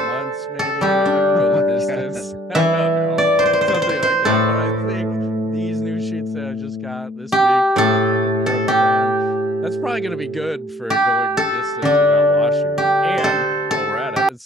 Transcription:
guzheng
Already playing: A4 C5 D5
0.59 A4
0.81 G3 G4
1.05 D4
2.55 E3 E5
3.18 D5
3.39 C5
3.45 C5
3.53 C5
3.61 C5
3.68 C5
3.74 C5
3.82 C5
3.89 C5
4.03 C5
4.25 A2 A4
7.32 G4
7.76 A2 A4
8.46 A4
8.68 G4
10.90 G4
11.37 A4
11.82 D3 D4
12.78 G4
13.18 C5
13.24 A4
13.71 A4
14.16 G4

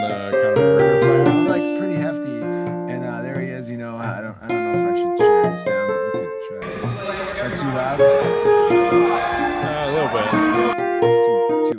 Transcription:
steel-string acoustic guitar
Already playing: A#3 G4
0.09 D#5
0.32 G4 C5
0.56 C#3 A#4
0.79 G4
1.01 C3 F4
1.26 A#2 D4
1.48 D4
1.96 F3
2.41 F3
2.66 F3
3.35 F3
4.03 A#2
4.49 F4
4.73 F3
5.19 G#4 A#4
5.43 F3 D#5
5.66 C5
5.88 A4
6.14 F4
6.83 A#2
7.53 F3
7.98 G#4 C#5
8.21 F3 A#4
8.45 G#4
8.70 F4
8.91 F3 F4
9.39 D4
9.62 D#3
10.32 G3 D#4
10.54 F4
10.78 G4
11.02 A#2 A#4
11.49 D#4

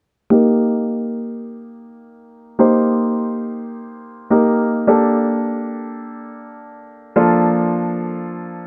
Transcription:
grand piano
0.30 A#3 D#4 G4 A#4
2.59 A#3 D#4 G4 C5
4.30 A#3 D#4 G4 A#4
4.87 A#3 D4 G4 A4
7.16 F3 A#3 D4 F4 A4

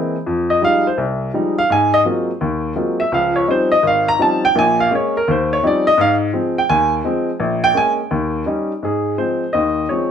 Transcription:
upright piano
Already playing: E3 G#3 A#3 C4
0.26 F2
0.50 D#5
0.62 F3 G3 G#3 D#4 F5
0.87 C5
0.98 C2
1.34 F3 G3 G#3 D#4
1.58 F5
1.70 G#2 G#5
1.94 D#5
2.05 F#3 G#3 A#3 C4 F4
2.41 D#2
2.75 F#3 G#3 A#3 C4 F4
3.00 E5
3.12 C#2 F3 F5
3.36 C#5
3.48 F3 G3 C4 C#4 D#4 C5
3.72 D#5
3.83 G#1
3.87 F5
4.08 A#5
4.19 F3 G3 C4 C#4 D#4 A5
4.45 G5
4.55 A#1 A#2 G#5
4.80 F5
4.91 G#3 A#3 C#4
4.95 C#5
5.17 A#4
5.28 D#2 C5
5.53 C#5
5.63 F3 G3 C4 C#4 D#4
5.67 D5
5.87 D#5
5.98 G#2 F5
6.33 F3 G#3 C4
6.58 G5
6.69 D#2 G#5
7.04 F3 G#3 C4
7.40 A#1
7.64 G5
7.74 G#3 A#3 C#4 G#5
8.11 D#2
8.46 G3 C#4 D#4
8.83 G#2 G#4
9.18 F3 G#3 C4 C5
9.53 D#2 D#3 D#5
9.89 F3 G#3 C4 C#5

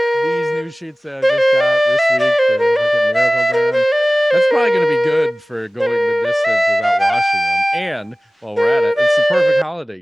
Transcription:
recorder
Already playing: A#4
1.22 C5
1.30 D5
1.38 C5
1.61 D5
1.99 E5
2.20 D5
2.39 C5
2.59 A#4
2.76 D5
3.14 E5
3.53 A#4
3.73 C5
3.92 D5
4.31 C5
4.51 A#4
5.80 C5
5.86 A#4
6.25 D5
6.44 E5
6.83 F5
7.00 G5
7.10 F5 G5
8.56 A#4
8.96 D5
9.34 C5

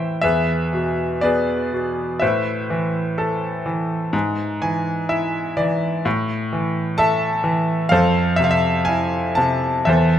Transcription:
grand piano
Already playing: A2 E3 E4 C5 E5 G5
0.21 E2 G#4 B4 E5
0.73 B2
1.21 B3 G#4 B4 D5
1.73 B2
2.19 A2 B4 C5 E5
2.70 E3
3.18 A4
3.66 E3
4.13 G#2
4.62 E3 G#5
5.09 E4 E5
5.57 E3 D5
6.05 A2
6.53 E3
6.98 A4 E5 A5
7.44 E3
7.89 F2 A4 C5 F5
8.36 C3 E5
8.44 F5
8.51 E5
8.85 E4 G#5
9.35 C3 A5
9.85 E2 C5 E5
9.89 A4

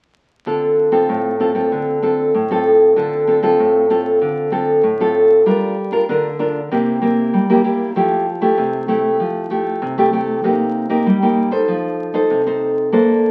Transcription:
nylon-string guitar
0.46 D3 C4 F4 A4
0.92 C4 F4 A4
1.09 A2
1.40 C4 F4 A4
1.55 C4 F4 A4
1.72 D3
2.02 C4 F4 A4
2.34 A2
2.51 C4 F4 A4
2.96 D3 C4 F4 A4
3.27 C4 F4 A4
3.42 C4 F4 A4
3.59 A2
3.90 C4 F4 A4
4.21 D3
4.52 C4 F4 A4
4.83 A2
5.00 C4 F4 A4
5.46 G3 D4 F4 A#4
5.92 D4 F4 A#4
6.09 D3 D4 F4 A#4
6.39 D4 F4 A#4
6.71 C3 A#3 E4 G4
7.02 A#3 E4 G4
7.33 G3
7.50 A#3 E4 G4
7.64 A#3 E4 G4
7.96 F3 A3 E4 G4
8.41 A3 E4 G4
8.58 C3
8.88 A3 E4 G4
9.20 F3
9.50 A3 E4 G4
9.82 C3
9.98 A3 E4 G4
10.13 A3 E4 G4
10.44 C3 A#3 D#4 G4
10.89 A#3 D#4 G4
11.06 G3
11.22 A#3 D#4 G4
11.51 D#4 A4 C5
11.68 F3
12.14 D#4 A4 C5
12.30 C3
12.46 D#4 A4 C5
12.92 A#3 D4 A4 C5

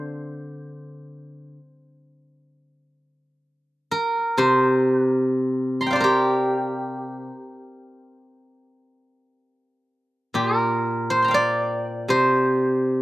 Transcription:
guzheng
Already playing: D3 D4 C5 D5 F5 G5 A#5
3.91 A#4
4.38 C3 C5
4.97 B4
5.11 A#4
5.81 A#5 C6
5.86 G5
5.91 D5 F5
5.96 C5
6.00 G4 A#4
10.34 A#2 G4
10.58 A#4
11.10 C5
11.22 A#5 C6
11.28 F5 G5
11.34 D5
12.08 C3 C5

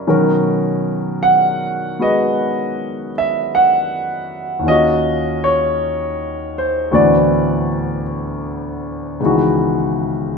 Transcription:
grand piano
0.07 B2 D#3 F#3 C#4 A#4
1.23 F#5
1.99 G#3 B3 F#4 B4 D#5
3.18 E5
3.55 F#5
4.59 D#2 D#3
4.66 C#4 F4 D#5
4.71 F#4
5.44 C#5
6.58 C5
6.91 D2 A2 E3 B3 C4 F#4 D5
9.20 C#2 G#2 E3 B3
9.25 D#3 F#4

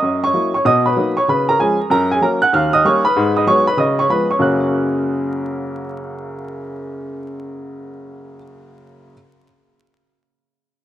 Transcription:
upright piano
Already playing: D#5 D#6
0.02 F#2
0.24 C#5 C#6
0.34 F#3 A#3 E4
0.54 C#5 C#6
0.65 B2 D#5 D#6
0.86 B4 B5
0.96 F#3 A#3 D#4
1.17 C#5 C#6
1.28 C#3 B4 B5
1.49 A#4 A#5
1.59 F3 G#3 C#4 G#4 G#5
1.90 F#2 A#4 A#5
2.11 G#4 G#5
2.21 F#3 A#3 C#4 A#4 A#5
2.42 F#5 F#6
2.53 D#2 F5 F6
2.73 D#5 D#6
2.84 G3 A#3 C#4 C#5 C#6
3.05 B4 B5
3.16 G#2
3.37 D#5 D#6
3.47 F#3 G#3 B3 C#5 C#6
3.67 B4 B5
3.77 C#3 D#5 D#6
3.99 C#5 C#6
4.09 F3 G#3 B3 B4 B5
4.31 C#5 C#6
4.39 F#2 C#3 A#3 C#4 F#4 A#4 F#6

